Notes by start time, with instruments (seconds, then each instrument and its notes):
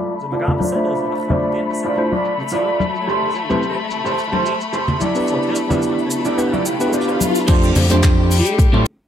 Already playing: violin section A3 B5, clean electric guitar F4 A4 D5
0.06 cabasa
0.20 cabasa
0.32 clean electric guitar F4 A4 D5, cabasa
0.48 low conga, cabasa
0.60 clean electric guitar F4 C5 D5, high conga, cabasa
0.75 tine electric piano A3 D4 F4 C5 E5, cabasa
0.87 cabasa
1.03 cabasa
1.15 cabasa
1.29 tine electric piano A3 D4 F4 C5 E5, clean electric guitar F4 C5 D5, high conga, low conga, cabasa
1.43 cabasa
1.70 cabasa
1.85 clean electric guitar F4 C5 D5, cabasa
1.97 tine electric piano A3 D4 E4 F4, cabasa
1.98 tine electric piano C5, cabasa
2.12 clean electric guitar F4 C5 D5, high conga, cabasa
2.25 cabasa
2.40 cabasa
2.52 clean electric guitar F4 C5 D5, cabasa
2.67 cabasa
2.80 high conga, cabasa
2.95 cabasa
3.07 clean electric guitar G4 A4 C5, cabasa
3.22 cabasa
3.35 cabasa
3.49 tine electric piano A3 C4 E4 G4 B4, clean electric guitar G4 A4 C5, high conga, cabasa
3.63 cabasa
3.90 cabasa
4.04 clean electric guitar G4 A4 C5, cabasa
4.18 cabasa
4.32 clean electric guitar G4 A4 C5, high conga, cabasa
4.45 cabasa
4.60 cabasa
4.73 clean electric guitar G4 A4 C5, cabasa
4.88 low conga, cabasa
5.00 clean electric guitar E4 G4 D5, high conga, cabasa
5.15 tine electric piano B3 D4 E4 G4 B4, cabasa
5.28 cabasa
5.43 cabasa
5.55 cabasa
5.69 tine electric piano B3 D4 E4 G4 B4, clean electric guitar E4 G4 D5, high conga, low conga, cabasa
5.82 cabasa
5.99 cabasa
6.10 cabasa
6.25 clean electric guitar E4 G4 D5, cabasa
6.37 tine electric piano B3 D4 E4 G4 B4, swell, cabasa
6.52 clean electric guitar E4 G4 D5, high conga, cabasa
6.66 clean electric guitar G5, cabasa
6.79 tine electric piano B3 D4 E4 G4 B4, cabasa
6.93 clean electric guitar E4 G4 D5, cabasa
7.08 cabasa
7.21 high conga, cabasa
7.35 cabasa
7.48 analog synth bass F2, violin section G3 G4, tine electric piano A3 D4 F4 G4 C5, clean electric guitar D4 F4 A4 C5, kick, closed hi-hat, crash, cabasa
7.50 cabasa
7.63 cabasa
7.75 analog synth bass F2, open hi-hat, low conga, cabasa
7.90 tine electric piano A3 D4 F4 G4 C5, clean electric guitar D4 F4 A4 C5, closed hi-hat, high conga, cabasa
8.03 kick, clap, closed hi-hat, cabasa
8.31 open hi-hat, cabasa
8.45 closed hi-hat, cabasa
8.59 analog synth bass A2, kick, closed hi-hat, cabasa
8.73 analog synth bass A2, clean electric guitar D4 F4 A4 C5, high conga